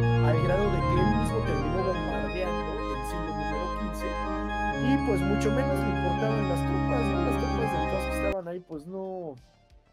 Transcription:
0.00 0.28 A#1 medium
0.00 0.28 A#2 medium
0.00 0.16 G#5 medium
0.17 0.30 F4 medium
0.32 0.79 C#1 loud
0.32 0.79 C#2 loud
0.32 0.47 C#5 medium
0.48 0.62 G#3 medium
0.48 0.62 G#5 loud
0.64 0.78 F4 medium
0.80 1.27 D#1 loud
0.80 1.27 D#2 loud
0.80 0.95 C5 medium
0.96 1.11 G#3 medium
0.96 1.11 G#5 loud
1.13 1.26 D#4 medium
1.29 1.77 D#1 medium
1.29 1.77 D#2 medium
1.29 1.43 C#5 medium
1.45 1.60 G3 medium
1.45 1.60 G5 medium
1.61 1.76 F4 medium
1.78 3.24 G#1 medium
1.78 3.24 G#2 medium
1.78 1.93 C5 medium
1.94 2.09 D#3 medium
1.94 2.10 G#5 medium
2.11 2.26 G#3 medium
2.11 2.27 D#4 medium
2.28 2.43 D#5 medium
2.45 2.60 G#3 medium
2.45 2.60 C5 medium
2.61 2.76 D#4 medium
2.78 2.93 D#4 medium
2.78 2.93 C5 medium
2.94 3.09 G#5 medium
3.11 3.25 D#4 medium
3.27 4.69 G#1 medium
3.27 4.69 G#2 medium
3.27 3.49 G#5 loud
3.39 3.51 D#4 medium
3.51 3.74 C5 medium
3.76 3.88 D#4 medium
4.00 4.11 D#4 medium
4.00 4.22 C5 medium
4.13 4.24 G#3 medium
4.24 4.35 G3 medium
4.24 4.46 D#4 medium
4.37 4.48 G#3 medium
4.49 4.70 G#5 medium
4.61 4.72 G#3 medium
4.72 6.14 C#2 medium
4.72 6.14 C#3 medium
4.72 4.94 G#5 loud
4.98 5.19 C#5 medium
5.21 5.43 F4 medium
5.47 5.68 C#5 medium
5.59 5.69 G#3 medium
5.70 5.80 G3 medium
5.70 5.91 F4 medium
5.82 5.93 G#3 medium
5.95 6.15 G#5 medium
6.07 6.17 G#3 medium
6.18 7.57 C#2 medium
6.18 7.57 C#3 medium
6.18 6.39 G5 loud
6.30 6.41 D#4 medium
6.42 6.63 D#5 medium
6.65 6.87 D#4 medium
6.89 7.00 D#4 medium
6.89 7.10 D#5 medium
7.01 7.12 G3 medium
7.14 7.24 F3 medium
7.14 7.35 D#4 medium
7.26 7.37 G3 medium
7.38 7.58 G5 medium
7.50 7.60 G3 medium
7.61 8.32 C2 loud
7.61 8.32 C3 medium
7.61 7.83 G#5 loud
7.74 7.85 D#4 medium
7.86 8.07 D#5 medium
8.10 8.31 D#4 medium

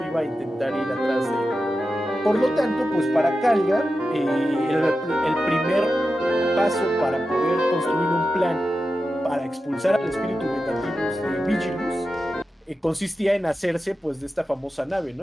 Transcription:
0.00 0.13 F#3 soft
0.00 0.40 D#4 medium
0.00 0.38 F#5 medium
0.11 0.59 A#2 medium
0.11 0.27 D#3 soft
0.26 0.42 A#2 soft
0.41 0.57 F#2 soft
0.56 0.69 A#2 soft
0.67 0.98 G2 medium
0.67 0.82 G3 medium
0.67 0.98 G4 medium
0.67 1.00 G4 medium
0.67 0.75 G5 medium
0.97 1.24 C3 medium
0.97 1.27 C4 medium
0.97 1.24 C5 medium
0.97 1.28 C5 medium
0.97 1.24 C6 medium
1.24 1.52 A#2 medium
1.24 1.54 A#3 medium
1.24 1.53 A#4 medium
1.24 1.55 A#4 medium
1.24 1.53 A#5 medium
1.51 1.81 G2 medium
1.51 1.82 G3 medium
1.51 1.80 G4 medium
1.51 1.79 G5 medium
1.78 2.09 G#2 medium
1.78 2.07 G#3 medium
1.78 2.10 G#4 medium
1.78 2.09 G#4 medium
1.78 2.06 G#5 medium
2.07 2.36 G2 medium
2.07 2.20 G3 medium
2.07 2.37 G4 medium
2.07 2.13 G5 medium
2.34 2.89 D#2 medium
2.34 2.89 D#3 medium
2.34 2.90 D#4 medium
2.34 2.91 D#4 medium
2.34 2.89 D#5 medium
2.89 3.36 C3 medium
2.89 3.17 D#4 medium
2.89 3.18 D#5 medium
3.17 3.27 D#4 medium
3.17 3.47 G#4 medium
3.17 3.28 G5 medium
3.17 3.47 G#5 medium
3.45 3.91 G2 medium
3.45 3.74 G4 medium
3.45 3.72 G5 medium
3.71 3.82 D#4 medium
3.71 3.98 D#4 medium
3.71 4.00 D#5 medium
3.71 3.81 G5 medium
3.99 4.45 B2 medium
3.99 4.11 F4 medium
3.99 4.28 F5 medium
4.27 4.36 D4 medium
4.27 4.56 D#4 medium
4.27 4.53 D#5 medium
4.27 4.36 G5 medium
4.54 5.00 C3 medium
4.54 4.81 C4 medium
4.54 4.60 C5 medium
4.81 4.92 D#4 medium
4.81 4.94 C5 medium
4.81 4.91 G5 medium
4.81 4.88 C6 medium
5.08 5.57 D#2 medium
5.08 5.25 C4 medium
5.08 5.35 A#4 loud
5.08 5.24 F#5 medium
5.08 5.37 A#5 medium
5.23 5.38 A#3 medium
5.23 5.38 D#5 medium
5.36 5.52 C4 medium
5.36 5.63 D#5 loud
5.36 5.50 F#5 medium
5.36 5.63 D#6 loud
5.48 5.63 A#3 medium
5.48 5.62 D#5 medium
5.62 6.12 D#2 medium
5.62 5.80 C4 medium
5.62 6.18 C5 loud
5.62 5.76 F#5 medium
5.62 6.17 C6 medium
5.74 5.89 D#5 medium
5.78 5.93 A#3 medium
5.88 6.04 F#5 medium
5.92 6.07 C4 medium
6.03 6.19 A#3 medium
6.03 6.17 D#5 medium
6.18 6.68 F2 medium
6.18 6.33 C4 medium
6.18 6.75 C5 loud
6.18 6.32 F5 medium
6.18 6.75 C6 medium
6.30 6.48 A3 medium
6.30 6.44 A5 medium
6.43 6.62 C4 medium
6.43 6.59 F5 medium
6.58 6.73 A3 medium
6.58 6.71 A5 medium
6.71 7.23 F2 medium
6.71 6.89 C4 medium
6.71 7.01 A4 loud
6.71 6.85 F5 medium
6.71 7.01 A5 medium
6.83 7.03 A3 medium
6.83 7.01 A5 medium
7.00 7.16 C4 medium
7.00 7.14 F5 medium
7.12 7.28 A3 medium
7.12 7.25 A5 medium
7.26 7.87 F#2 medium
7.26 7.81 A#3 medium
7.26 7.85 C#5 medium
7.26 7.35 F#5 medium
7.30 7.56 F#4 loud
7.56 7.70 C5 loud
7.56 7.84 C6 medium
7.84 8.45 D#2 medium
7.84 8.44 D#4 medium
7.84 8.42 A#4 medium
7.84 8.43 F#5 medium
7.84 8.44 A#5 medium
8.42 9.30 F2 medium
8.42 8.95 C4 medium
8.42 9.00 A4 medium
8.42 9.29 F5 medium
8.42 9.01 A5 medium
9.00 9.31 C#4 medium
9.30 9.58 C4 medium
9.58 10.09 C#5 soft
9.72 9.78 A#2 medium
9.72 9.85 A#3 medium
9.72 9.78 A#3 medium
9.72 9.79 A#4 medium
9.85 10.14 C#3 medium
9.85 10.13 C#4 medium
9.85 9.98 C#4 medium
9.85 10.12 C#5 medium
10.13 10.40 A2 medium
10.13 10.43 A3 medium
10.13 10.26 A3 medium
10.13 10.26 A4 medium
10.13 10.70 F5 medium
10.40 10.53 C3 medium
10.40 10.68 C4 medium
10.40 10.71 C4 medium
10.40 10.70 C5 medium
10.69 10.82 A#2 medium
10.69 10.82 A#3 medium
10.69 10.86 A#4 medium
10.69 11.24 D#5 medium
10.82 10.89 F#2 medium
10.82 10.97 F#3 medium
10.82 10.95 F#3 medium
10.82 10.96 F#4 medium
10.96 11.23 G#2 medium
10.96 11.23 G#3 medium
10.96 11.26 G#3 medium
10.96 11.09 G#4 medium
11.23 11.50 F#2 medium
11.23 11.50 F#3 medium
11.23 11.52 F#3 medium
11.23 11.36 F#4 medium
11.23 11.77 C#5 medium
11.51 11.78 F2 medium
11.51 11.78 F3 medium
11.51 11.63 F4 medium
11.77 12.29 F2 medium
11.77 12.29 C4 medium
11.77 12.42 F4 medium
11.77 11.90 A4 medium
11.77 12.42 F5 medium
12.06 12.32 A#4 medium
12.33 12.42 C2 medium
12.33 12.42 A3 medium
12.33 12.42 C5 medium

